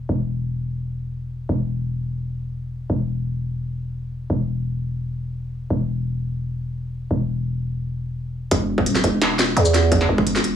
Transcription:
0.09 E1
1.49 E1
2.90 E1
4.30 E1
5.70 E1
7.11 E1
8.51 E1, kick, closed hi-hat
8.78 kick
8.86 D#1, closed hi-hat
8.95 snare, shaker
9.04 E1, kick, closed hi-hat
9.22 snare, closed hi-hat
9.39 snare, closed hi-hat
9.57 E2, closed hi-hat
9.65 shaker
9.74 snare, closed hi-hat
9.92 kick, closed hi-hat
10.01 snare
10.09 E1
10.18 kick
10.27 closed hi-hat
10.36 snare, shaker
10.44 closed hi-hat

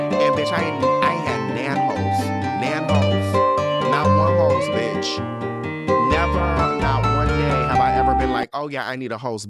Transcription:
0.10 A3 D4 F#4 C5
0.33 A2 D5
0.56 A3 D4 F#4 A#4
0.80 D3 C5
1.02 A3 D4 F#4 A#4
1.26 C3 A4
1.48 C4 D4 D#4
1.72 C4 D4 D#4 G4
1.90 A4
1.95 G2 G4
2.18 C4 D4 D#4 A4
2.42 C3 G4
2.64 C4 D4 D#4 D#5
2.88 G2 D5
2.95 D#5
3.02 D5
3.10 A#3 D4 G4
3.33 A#3 D4 G4 C5
3.57 D3 D5
3.80 A#3 D4 G4 A#4
3.85 C5
3.92 A#4
4.02 G2 C5
4.26 A#3 D4 G4
4.50 D#3 D5
4.72 A#3 D#4 G4
4.94 A#3 D#4 G4
5.17 A#2
5.41 A#3 D#4 G4
5.63 D#3
5.87 A#3 D#4 G4 C5
6.10 D2 D3 A#4
6.33 A3 D4 F#4
6.56 A3 D4 F#4 A4
6.79 A1 A3 A#4
7.03 A3 D4 F#4 A4
7.26 D2 D3 A#4
7.49 A3 D4 F#4 A4
7.72 C2 C3 G4
7.95 C4 D#4 G4
8.20 C4 D#4 F#4 G4

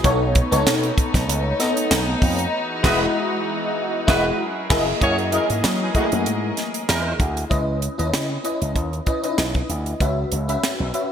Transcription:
Already playing: B3
0.03 B1 A3 B3 D#4 A4 C#5, kick, closed hi-hat
0.35 kick, closed hi-hat
0.51 C#2 B3 D#4 A4 C#5, closed hi-hat
0.66 B2, snare, closed hi-hat
0.83 closed hi-hat
0.98 kick, closed hi-hat
1.14 B1, kick, snare, closed hi-hat
1.28 C#2, closed hi-hat
1.59 B3 D#4 A4 D#5, snare, closed hi-hat
1.77 closed hi-hat
1.91 B1, snare, closed hi-hat
2.22 F2, kick, open hi-hat
2.39 closed hi-hat
2.54 E3 F#4 G#4
2.83 E1 G#3 E4 F#4 B4 D#5, kick, snare, crash
4.07 E1 G#3 E4 F#4 B4 D#5, kick, snare
4.39 F#3 C#4 E4 G#4 A#4
4.69 F#1 A#3 E4 G#4 D#5, kick, snare, crash
5.00 F#2 E3 F#3 A#3 C#4 E4 G#4 A#4 C#5 D#5, kick, closed hi-hat
5.19 closed hi-hat
5.31 E3 A#3 D#4 E4 G#4 A#4 D#5, closed hi-hat
5.50 G#2, closed hi-hat
5.64 F#3, snare, closed hi-hat
5.81 E3 D#4 G#4
5.94 D#3 A3 C#4 E4 F#4 G#4 D#5, kick, closed hi-hat
6.00 A#3
6.12 F#2, closed hi-hat
6.26 G#2, closed hi-hat
6.57 snare, closed hi-hat
6.74 closed hi-hat
6.89 E2 E3 D#4 A#4, snare, closed hi-hat
7.20 D2, kick, closed hi-hat
7.37 closed hi-hat
7.50 C#2 C#4 E4 B4 D#5, kick, closed hi-hat
7.82 closed hi-hat
7.98 D#2 C#4 E4 B4 D#5, closed hi-hat
8.13 C#3, snare, closed hi-hat
8.44 C#4 E4 B4 D#5, closed hi-hat
8.62 C#2, closed hi-hat
8.76 D#2, kick, closed hi-hat
8.93 closed hi-hat
9.06 C#4 E4 B4 D#5, kick, closed hi-hat
9.23 C#4 D#4 B4 D#5, closed hi-hat
9.30 E4
9.38 B1, snare, closed hi-hat
9.54 kick, closed hi-hat
9.69 D2, closed hi-hat
9.86 closed hi-hat
10.00 C#2 C#4 F#4 B4 E5, kick, closed hi-hat
10.32 C#2, closed hi-hat
10.48 C#4 F#4 B4 E5, closed hi-hat
10.64 snare, closed hi-hat
10.80 B1
10.93 C#4 F#4 B4 E5, closed hi-hat

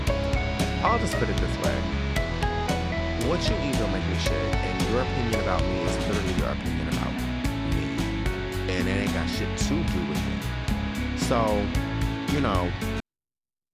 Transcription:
Already playing: C#4 E4
0.07 C#1 C#2 G#2 C#3 G#3 C#4 E4 G#4 C#5 E5, kick, ride bell
0.33 C#1 C#3 G#3 E4 F#5, kick
0.37 C#5
0.59 C#1 G#2 C#3 G#3 E4 G#4 C#5 E5, snare, ride bell
0.85 C#1 C#2 G#2 C#3 G#3 E4 E5
1.11 B1 G#2 C#3 G#3 E4 G#4 C#5 E5, ride bell
1.16 E4
1.37 C#3 G#3 E4, kick
1.63 E1 C#2 G#2 C#3 G#3 E4 G#4 C#5 E5, snare, ride bell
1.90 C#2 G#2 C#3 G#3 E4
2.16 E1 E2 B2 E3 G#3 B3 E4 G#4 B4 E5, kick, ride bell
2.42 E1 G#3 B3 E4 G#4 G#5, kick
2.46 E3
2.67 E1 E3 G#4 B4 C#5 F#5, snare, ride bell
2.71 G#3 B3 E4
2.92 E4 E5
2.96 E1 E2 B2 E3 G#3 B3 E4
3.21 C#1 E3 G#3 G#4 B4 E5, ride bell
3.25 B3 E4
3.46 E4 E5, kick
3.51 E3 G#3 B3
3.73 G#1 E2 B2 E3 G#4 B4 E5, snare, ride bell
3.78 G#3 B3 E4
4.01 E2 B2 E3 G#3 B3 E4
4.05 E3
4.13 snare
4.25 F#1 F#2 C#3 E4 F#4 A4 C#5, kick, ride bell
4.29 F#3 A3 C#4 F#4 E5
4.53 F#1 A3 C#4 F#4 A4 F#5, kick
4.57 F#3
4.80 F#1 F#3 A3 C#4 F#4 A4 B4, snare, ride bell
5.05 F#1 C#3 F#3 A3 C#4 F#4
5.10 F#2
5.32 E1 F#3 A3 C#4 E4 F#4 A4 C#5 E5, ride bell
5.59 F#3 A3 C#4 F#4, kick
5.85 A1 F#2 C#3 F#3 A3 C#4 F#4 A4 E5, snare
5.90 F#4
6.00 snare
6.12 D#1 F#2 C#3 F#3 A3 C#4 F#4, snare
6.26 snare
6.38 C#1 C#2 G#2 C#3 G#3 E4, kick, closed hi-hat
6.42 G#3 E4
6.64 C#1 C#3 G#3 B3 E4, closed hi-hat
6.91 B1 G#2 C#3 G#3 E4, snare, closed hi-hat
7.16 B1 G#3 B3 E4, closed hi-hat
7.21 C#2 G#2 C#3
7.44 A1 A2 E3 A3 C#4 E4, kick, closed hi-hat
7.49 A4
7.72 A2 E3 A3 C#4 E4 A4, kick, closed hi-hat
7.98 G#1 A3 C#4 E4 A4, snare, closed hi-hat
8.26 F#1 F#2 C#3 F#3 A3 C#4 F#4, kick, closed hi-hat
8.30 F#4
8.52 F#1 F#2 C#3 F#3 A3 C#4 F#4, closed hi-hat
8.79 F#1 F#3 A3 B3 C#4 F#4, closed hi-hat
9.06 E1 F#2 C#3 F#3 A3 C#4 F#4, snare, closed hi-hat
9.33 F#1 F#2 C#3 F#3 A3 C#4 F#4, closed hi-hat
9.61 C#1 C#2 G#2 C#3 G#3, kick, closed hi-hat
9.65 E4
9.88 C#2 G#2 C#3 G#3 E4, kick, closed hi-hat
10.15 C#1 G#2 C#3 G#3 E4, snare, closed hi-hat
10.40 B1 C#2 G#2 C#3 G#3 E4, closed hi-hat
10.68 C#1 C#2 G#2 C#3 G#3 E4, kick, closed hi-hat
10.94 C#1 C#3 G#3 B3 E4, closed hi-hat
11.20 B1 G#2 C#3 G#3 E4, snare, closed hi-hat
11.47 C#1 C#2 G#2 C#3 G#3 E4, closed hi-hat
11.74 A1 A2 E3 A3 C#4 E4, kick, closed hi-hat
11.78 A4
12.01 A2 E3 A3 C#4 E4 A4, kick, snare, closed hi-hat
12.27 E1 A3 C#4 E4 A4, snare, closed hi-hat
12.54 F#1 F#2 C#3 F#3 A3 C#4 F#4, kick, closed hi-hat
12.58 F#4
12.81 F#1 F#2 C#3 F#3 A3 C#4 F#4, closed hi-hat
12.96 snare

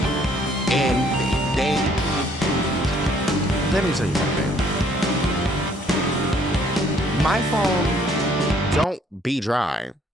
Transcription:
0.01 D2 D3 A3 D4 C6, kick, open hi-hat
0.24 C2 C3 G3 C4, kick, open hi-hat
0.46 C3 G3, open hi-hat
0.67 C2 C3 G3 G5, snare, open hi-hat
0.89 C2 C3 G3 C4 G5, kick, open hi-hat
1.10 C2 C3 G3 A#5, open hi-hat
1.32 C2 C3 G3, kick, open hi-hat
1.36 A#5
1.54 F#1 C3 G3 C4, kick
1.58 G5
1.75 C3 G3 C4, snare
1.86 floor tom
1.97 G1 G2 D3 G3, kick, crash
2.20 muted fingered electric bass stroke, muted overdriven electric guitar stroke, muted distorted electric guitar stroke, open hi-hat
2.42 F1 F2 C3 F3, snare, open hi-hat
2.63 open hi-hat
2.85 G1 G2 D3 G3, kick, open hi-hat
3.06 C2 C3 G3 C4, kick, open hi-hat
3.28 G1 G2 D3, snare, open hi-hat
3.49 G1 G2 D3 G3, kick, open hi-hat
3.71 A#1 A#2 F3 A#3, kick, open hi-hat
3.93 G1 G2 D3, open hi-hat
4.14 F1 F2 C3 F3, snare, open hi-hat
4.36 G1 G2 D3, open hi-hat
4.59 G1 G2 D3 G3, kick, open hi-hat
4.81 C2 C3 G3 C4, kick, open hi-hat
5.02 snare, open hi-hat
5.23 F2 F3 C4 F4, kick, open hi-hat
5.45 G1 G2 D3 G3, kick, open hi-hat
5.67 muted fingered electric bass stroke, muted distorted electric guitar stroke, muted overdriven electric guitar stroke, open hi-hat
5.89 F1 F2 C3 F3, snare, open hi-hat
6.12 open hi-hat
6.33 G1 G2 D3 G3, kick, open hi-hat
6.54 C2 C3 G3 C4, kick, open hi-hat
6.76 G1 G2 D3, snare, open hi-hat
6.97 G1 G2 D3 G3, kick, open hi-hat
7.19 D2 D3 A3 D4, kick, open hi-hat
7.42 open hi-hat
7.62 G1 G2 D3 G3, snare, open hi-hat
7.85 A#1 A#2 F3 A#3, kick, open hi-hat
8.06 D2 D3 A3 D4, snare
8.18 snare
8.40 snare
8.50 G1 G2 D3 G3, kick
8.72 F4, floor tom

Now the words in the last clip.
And they, they you let me tell you something. My phone don't be dry.